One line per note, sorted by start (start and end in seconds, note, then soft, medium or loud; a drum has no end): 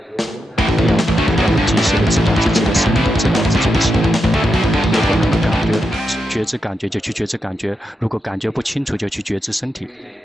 0.19 snare medium
0.59 0.68 A1 loud
0.59 0.67 A2 medium
0.59 0.68 E3 loud
0.59 kick loud
0.59 crash medium
0.69 0.78 A1 medium
0.69 0.78 A2 medium
0.69 0.78 E3 medium
0.69 kick medium
0.78 0.87 A1 medium
0.78 0.87 A2 medium
0.78 0.87 E3 medium
0.78 kick medium
0.88 0.98 A1 medium
0.88 0.97 A2 medium
0.88 0.98 E3 medium
0.88 kick medium
0.98 muted picked electric bass stroke soft
0.98 muted distorted electric guitar stroke medium
0.98 snare loud
0.98 crash medium
1.07 1.17 A1 medium
1.07 1.17 A2 medium
1.07 1.18 E3 medium
1.07 kick loud
1.18 1.27 D2 medium
1.18 1.27 D3 loud
1.18 1.27 A3 medium
1.18 kick medium
1.28 1.37 A1 medium
1.28 1.37 A2 medium
1.28 1.38 E3 medium
1.28 kick medium
1.38 1.47 B1 loud
1.38 1.47 B2 loud
1.38 1.47 F#3 loud
1.38 kick loud
1.38 crash medium
1.47 1.56 A1 medium
1.47 1.58 A2 medium
1.47 1.58 E3 medium
1.47 kick loud
1.58 1.67 G1 medium
1.58 1.67 G2 loud
1.58 1.67 D3 loud
1.58 kick medium
1.67 1.76 A1 medium
1.67 1.77 A2 medium
1.67 1.77 E3 medium
1.67 kick medium
1.77 1.86 A1 loud
1.77 1.87 A2 medium
1.77 1.86 E3 loud
1.77 snare loud
1.77 crash medium
1.87 1.96 G2 medium
1.87 1.96 G3 medium
1.87 1.97 D4 loud
1.87 kick loud
1.97 2.06 A1 medium
1.97 2.06 A2 medium
1.97 2.07 E3 medium
1.97 kick medium
2.07 2.16 A1 medium
2.07 2.16 A2 medium
2.07 2.17 E3 medium
2.07 kick medium
2.16 2.26 A1 medium
2.16 2.26 A2 medium
2.16 2.26 E3 medium
2.16 kick loud
2.16 crash medium
2.27 2.36 A1 medium
2.27 2.36 A2 medium
2.27 2.37 E3 medium
2.27 kick medium
2.36 2.45 A1 medium
2.36 2.46 A2 medium
2.36 2.46 E3 medium
2.36 kick medium
2.46 2.55 A1 medium
2.46 2.55 A2 medium
2.46 2.56 E3 medium
2.46 kick medium
2.56 2.65 A1 medium
2.56 2.65 A2 medium
2.56 2.65 E3 medium
2.56 snare loud
2.56 crash medium
2.66 2.75 A1 medium
2.66 2.76 A2 medium
2.66 2.76 E3 medium
2.66 kick medium
2.75 2.85 G1 loud
2.75 2.85 G2 medium
2.75 2.85 D3 medium
2.75 kick medium
2.86 2.95 A1 medium
2.86 2.94 A2 medium
2.86 2.95 E3 medium
2.86 kick medium
2.95 3.05 A1 loud
2.95 3.05 A2 medium
2.95 3.05 E3 loud
2.95 kick medium
2.95 crash medium
3.06 3.15 A1 medium
3.06 3.15 A2 medium
3.06 3.15 E3 medium
3.06 kick medium
3.15 3.24 A1 medium
3.15 3.24 A2 medium
3.15 3.25 E3 medium
3.15 kick medium
3.25 3.34 A1 medium
3.25 3.34 A2 medium
3.25 3.34 E3 medium
3.25 kick medium
3.35 3.44 A1 medium
3.35 3.44 A2 medium
3.35 3.45 E3 medium
3.35 snare loud
3.35 crash medium
3.45 3.54 A1 medium
3.45 3.54 A2 medium
3.45 3.55 E3 medium
3.45 kick loud
3.55 3.64 C2 loud
3.55 3.64 C3 medium
3.55 3.64 G3 loud
3.55 kick medium
3.65 3.74 A1 medium
3.65 3.74 A2 medium
3.65 3.74 E3 medium
3.65 kick medium
3.74 3.84 A1 loud
3.74 3.83 A2 loud
3.74 3.84 E3 medium
3.74 kick loud
3.74 crash medium
3.84 3.93 A1 medium
3.84 3.93 A2 medium
3.84 3.93 E3 medium
3.84 kick medium
3.94 4.03 A1 medium
3.94 4.02 A2 medium
3.94 4.03 E3 medium
3.94 kick medium
4.03 4.13 A1 medium
4.03 4.14 A2 medium
4.03 4.14 E3 medium
4.03 kick medium
4.13 muted picked electric bass stroke soft
4.13 muted distorted electric guitar stroke medium
4.13 snare loud
4.13 crash medium
4.24 4.33 A1 medium
4.24 4.34 A2 medium
4.24 4.34 E3 medium
4.24 kick loud
4.34 4.43 D2 medium
4.34 4.43 D3 loud
4.34 4.43 A3 medium
4.34 kick loud
4.44 4.53 A1 medium
4.44 4.54 A2 medium
4.44 4.54 E3 medium
4.44 kick medium
4.54 4.63 B1 loud
4.54 4.63 B2 loud
4.54 4.64 F#3 loud
4.54 kick loud
4.54 crash medium
4.64 4.73 A1 medium
4.64 4.73 A2 medium
4.64 4.74 E3 medium
4.64 kick medium
4.74 4.83 G1 loud
4.74 4.83 G2 medium
4.74 4.83 D3 loud
4.74 kick medium
4.83 4.93 A1 medium
4.83 4.91 A2 medium
4.83 4.92 E3 medium
4.83 kick medium
4.92 5.02 A1 loud
4.92 5.02 A2 medium
4.92 5.01 E3 loud
4.92 snare loud
4.92 crash medium
5.01 5.12 G2 medium
5.01 5.11 G3 medium
5.01 5.12 D4 loud
5.01 kick loud
5.12 5.22 A1 medium
5.12 5.21 A2 medium
5.12 5.21 E3 medium
5.12 kick medium
5.22 5.32 A1 medium
5.22 5.31 A2 medium
5.22 5.31 E3 medium
5.22 kick medium
5.32 5.42 A1 medium
5.32 5.41 A2 medium
5.32 5.41 E3 medium
5.32 kick loud
5.32 crash medium
5.42 5.52 A1 medium
5.42 5.51 A2 medium
5.42 5.51 E3 medium
5.42 kick medium
5.52 5.62 A1 medium
5.52 5.61 A2 loud
5.52 5.62 E3 loud
5.52 kick medium
5.62 5.71 A1 medium
5.62 5.71 A2 medium
5.62 5.71 E3 medium
5.62 kick medium
5.71 5.81 A1 medium
5.71 5.81 A2 medium
5.71 5.81 E3 medium
5.71 snare loud
5.71 crash medium
5.82 5.92 A1 medium
5.82 5.91 A2 medium
5.82 5.91 E3 medium
5.82 kick loud
5.91 6.48 C2 loud
5.91 6.50 C3 medium
5.91 6.51 G3 loud
5.91 6.51 C4 loud
5.91 kick medium
5.91 crash loud
6.13 crash medium
6.51 6.70 A1 medium
6.51 6.70 A2 medium
6.51 6.71 E3 medium
6.51 6.71 A3 loud
6.51 snare medium
6.70 6.81 B1 medium
6.70 6.80 B2 medium
6.70 6.81 F#3 loud
6.70 floor tom medium
6.81 6.91 A1 medium
6.81 6.91 A2 medium
6.81 6.91 E3 loud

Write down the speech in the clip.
要不断的及时的知道自己的身，知道自己的心。如果能够感觉觉知感觉，就去觉知感觉；如果感觉不清楚，就去觉知身体。